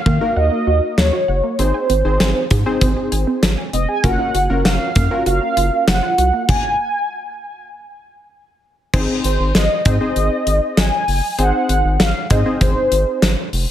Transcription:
0.00 0.32 F5 loud
0.06 0.19 D#3 loud
0.06 0.18 A#3 medium
0.06 kick loud
0.21 0.98 A#3 medium
0.21 0.98 D#4 medium
0.21 0.98 F#4 medium
0.21 0.98 A#4 medium
0.36 0.50 D#2 loud
0.36 0.99 D#5 loud
0.36 0.48 F#5 medium
0.52 0.64 A#3 medium
0.67 0.80 D#2 medium
0.67 0.79 F#4 medium
0.98 1.11 D#2 loud
0.98 1.61 C#5 medium
0.98 snare loud
1.13 1.25 F#4 medium
1.28 1.41 F#1 medium
1.28 1.40 F#5 medium
1.44 1.56 A#3 medium
1.59 1.72 G#1 loud
1.59 1.88 C4 medium
1.59 1.88 D#4 medium
1.59 1.88 G#4 medium
1.59 2.77 C5 medium
1.59 1.88 C5 medium
1.59 closed hi-hat medium
1.74 1.86 G#5 medium
1.90 2.03 G#1 loud
1.90 2.01 C4 medium
1.90 closed hi-hat medium
2.05 2.18 G#1 loud
2.05 2.43 C4 medium
2.05 2.43 D#4 medium
2.05 2.43 G#4 medium
2.05 2.43 C5 medium
2.20 2.33 G#1 loud
2.20 2.32 G#5 medium
2.20 snare loud
2.20 closed hi-hat medium
2.51 2.64 G#2 loud
2.51 2.63 G#4 medium
2.51 kick loud
2.51 closed hi-hat medium
2.66 3.43 C4 medium
2.66 3.43 D#4 medium
2.66 3.43 G#4 medium
2.66 3.43 C5 loud
2.66 2.78 G#5 medium
2.81 2.95 G#1 loud
2.81 2.93 C4 medium
2.81 kick medium
2.81 closed hi-hat medium
2.97 3.09 G#4 medium
3.12 3.25 G#1 loud
3.12 3.24 G#5 medium
3.12 closed hi-hat medium
3.27 3.39 C4 medium
3.43 3.56 G#1 loud
3.43 snare loud
3.43 closed hi-hat medium
3.58 3.70 G#5 medium
3.73 3.86 F1 medium
3.73 3.85 C4 medium
3.73 3.87 D#5 medium
3.73 closed hi-hat medium
3.88 4.00 G#4 medium
3.88 4.03 G#5 loud
4.04 4.17 F#1 loud
4.04 4.16 A#3 loud
4.04 4.33 C#4 medium
4.04 4.33 F4 medium
4.04 4.33 F#4 medium
4.04 4.33 A#4 medium
4.04 4.67 F#5 loud
4.04 kick loud
4.04 closed hi-hat medium
4.19 4.31 F4 medium
4.34 4.48 F#1 loud
4.34 4.46 F#4 medium
4.34 closed hi-hat medium
4.50 4.63 F#1 loud
4.50 4.62 A#3 medium
4.50 4.88 C#4 medium
4.50 4.88 F4 medium
4.50 4.88 F#4 medium
4.50 4.88 A#4 medium
4.65 4.78 F#1 loud
4.65 5.22 F5 loud
4.65 snare loud
4.65 closed hi-hat medium
4.95 5.09 F#2 medium
4.95 5.08 A#3 medium
4.95 kick loud
4.95 closed hi-hat medium
5.11 5.88 C#4 medium
5.11 5.88 F4 medium
5.11 5.88 F#4 medium
5.11 5.88 A#4 medium
5.26 5.39 F#1 loud
5.26 5.38 F#4 medium
5.26 5.84 F5 loud
5.26 closed hi-hat medium
5.42 5.54 A#3 medium
5.57 5.70 F#1 loud
5.57 5.69 F4 medium
5.57 closed hi-hat medium
5.88 6.01 F#1 loud
5.88 snare loud
5.88 closed hi-hat medium
6.03 6.15 F4 medium
6.18 6.31 C2 medium
6.18 6.30 F#4 medium
6.18 closed hi-hat medium
6.33 6.45 A#3 medium
6.49 7.67 G#5 loud
6.49 kick loud
6.49 crash medium
8.94 9.07 G#1 loud
8.94 9.51 C4 medium
8.94 9.51 D#4 medium
8.94 9.51 G#4 medium
8.94 9.51 C5 loud
8.94 kick loud
8.94 crash medium
9.24 9.37 G#1 loud
9.24 9.53 C5 medium
9.24 closed hi-hat medium
9.40 9.53 G#1 loud
9.55 9.68 G#1 loud
9.55 9.83 D#5 loud
9.55 snare loud
9.55 closed hi-hat medium
9.85 9.99 G#2 loud
9.85 9.95 C4 medium
9.85 9.95 D#4 medium
9.85 9.95 G#4 medium
9.85 9.95 C5 medium
9.85 10.80 D#5 loud
9.85 kick loud
9.85 closed hi-hat medium
10.01 10.78 C4 medium
10.01 10.78 D#4 medium
10.01 10.78 G#4 medium
10.01 10.78 C5 medium
10.16 10.29 G#1 loud
10.16 closed hi-hat medium
10.47 10.60 G#1 loud
10.47 closed hi-hat medium
10.77 10.90 G#1 loud
10.77 11.40 G#5 loud
10.77 snare loud
10.77 closed hi-hat medium
11.08 11.21 F#1 medium
11.08 open hi-hat medium
11.38 11.52 G#1 loud
11.38 11.96 C4 medium
11.38 11.96 D#4 medium
11.38 11.96 G#4 medium
11.38 11.96 C5 medium
11.38 12.02 F#5 loud
11.38 closed hi-hat medium
11.69 11.82 G#1 loud
11.69 closed hi-hat medium
11.84 11.98 G#1 loud
12.00 12.13 G#1 loud
12.00 12.28 F5 loud
12.00 snare loud
12.00 closed hi-hat medium
12.30 12.44 G#2 medium
12.30 12.40 C4 medium
12.30 12.40 D#4 medium
12.30 12.40 G#4 medium
12.30 12.40 C5 medium
12.30 12.59 D#5 medium
12.30 kick loud
12.30 closed hi-hat medium
12.46 13.22 C4 medium
12.46 13.22 D#4 medium
12.46 13.22 G#4 medium
12.46 13.22 C5 medium
12.61 12.74 G#1 loud
12.61 13.49 C5 medium
12.61 kick medium
12.61 closed hi-hat medium
12.92 13.05 G#1 loud
12.92 closed hi-hat medium
13.22 13.35 G#1 loud
13.22 snare loud
13.22 closed hi-hat medium
13.53 13.66 F1 loud
13.53 open hi-hat medium

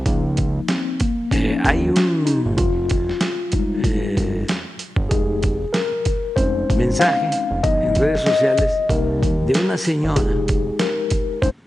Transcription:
0.06 0.60 C#2 loud
0.06 0.97 F3 medium
0.06 0.97 A#3 soft
0.06 0.97 D#4 medium
0.06 kick loud
0.06 closed hi-hat medium
0.37 kick medium
0.37 closed hi-hat medium
0.68 1.01 C4 medium
0.68 snare loud
0.68 closed hi-hat medium
1.00 1.30 A#3 medium
1.00 kick medium
1.00 closed hi-hat medium
1.31 1.61 F3 soft
1.31 1.61 A#3 soft
1.31 2.30 C#4 medium
1.31 1.61 D#4 medium
1.31 kick medium
1.31 closed hi-hat medium
1.64 1.91 D#2 medium
1.64 kick medium
1.64 closed hi-hat medium
1.96 snare loud
1.96 closed hi-hat medium
2.25 2.40 D#4 medium
2.25 closed hi-hat medium
2.46 2.57 G1 medium
2.57 3.13 F1 loud
2.57 4.43 F4 medium
2.57 kick loud
2.57 closed hi-hat medium
2.89 kick medium
2.89 closed hi-hat medium
3.09 snare soft
3.21 snare loud
3.21 closed hi-hat medium
3.52 4.44 G3 medium
3.52 4.44 G#3 medium
3.52 4.44 D#4 medium
3.52 kick medium
3.52 closed hi-hat medium
3.84 kick medium
3.84 closed hi-hat medium
4.17 4.44 G1 medium
4.17 kick medium
4.17 closed hi-hat medium
4.48 snare loud
4.48 closed hi-hat medium
4.79 closed hi-hat medium
4.96 5.09 G1 medium
4.96 kick medium
5.09 5.65 F1 loud
5.09 5.55 G#3 soft
5.09 5.55 D#4 medium
5.09 5.55 G4 soft
5.09 5.75 G#4 medium
5.09 kick loud
5.09 closed hi-hat medium
5.43 kick medium
5.43 closed hi-hat medium
5.73 6.39 A#4 medium
5.73 snare loud
5.73 closed hi-hat medium
6.05 kick medium
6.05 closed hi-hat medium
6.36 6.64 F1 medium
6.36 7.59 G#3 medium
6.36 7.60 C4 soft
6.36 7.60 C#4 medium
6.36 7.60 D#4 medium
6.36 7.02 C5 medium
6.36 kick medium
6.36 closed hi-hat medium
6.70 6.97 G#1 medium
6.70 kick medium
6.70 closed hi-hat medium
7.00 7.65 F5 loud
7.00 snare medium
7.00 closed hi-hat medium
7.32 closed hi-hat medium
7.51 7.62 F1 medium
7.63 8.18 G1 loud
7.63 8.08 F3 medium
7.63 8.08 B3 medium
7.63 8.09 D#4 medium
7.63 8.25 D#5 medium
7.63 kick loud
7.63 closed hi-hat medium
7.95 kick medium
7.95 closed hi-hat medium
8.15 snare soft
8.26 8.92 D#5 medium
8.26 snare loud
8.26 closed hi-hat medium
8.58 kick medium
8.58 closed hi-hat medium
8.89 9.24 C2 loud
8.89 9.34 G3 medium
8.89 9.34 A#3 soft
8.89 9.35 D#4 medium
8.89 9.81 A#4 medium
8.89 kick medium
8.89 closed hi-hat medium
9.23 9.49 D#2 medium
9.23 kick medium
9.23 closed hi-hat medium
9.54 snare loud
9.54 closed hi-hat medium
9.85 closed hi-hat medium
10.04 10.15 G1 medium
10.16 10.71 F1 loud
10.16 11.39 G#3 soft
10.16 11.39 D#4 medium
10.16 11.39 G4 medium
10.16 10.75 G#4 medium
10.16 kick loud
10.16 closed hi-hat medium
10.48 kick medium
10.48 closed hi-hat medium
10.79 11.39 A#4 medium
10.79 snare loud
10.79 closed hi-hat medium
11.10 kick medium
11.10 closed hi-hat medium
11.42 11.52 F1 loud
11.42 11.52 G#3 medium
11.42 11.52 C4 soft
11.42 11.52 C#4 medium
11.42 11.52 D#4 medium
11.42 11.52 C5 loud
11.42 kick medium
11.42 closed hi-hat medium

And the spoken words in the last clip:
Eh, hay un eh, mensaje en redes sociales de una señora